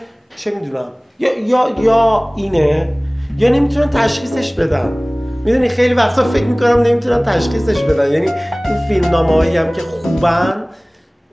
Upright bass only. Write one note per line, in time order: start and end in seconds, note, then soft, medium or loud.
1.76 2.50 F#1 medium
2.53 3.26 C#2 medium
3.30 3.89 C#2 medium
3.93 4.06 C#3 medium
4.06 4.54 F#2 medium
4.58 4.70 A#2 soft
4.70 4.82 F#2 medium
4.83 5.56 B1 medium
5.60 6.32 F#2 medium
6.36 6.72 G#2 medium
6.75 7.10 G#2 medium
7.12 7.71 C#2 medium
7.75 7.87 C#3 medium
7.89 8.61 F#2 medium
8.64 9.37 C#2 medium
9.41 10.13 E2 medium
10.17 10.51 A1 medium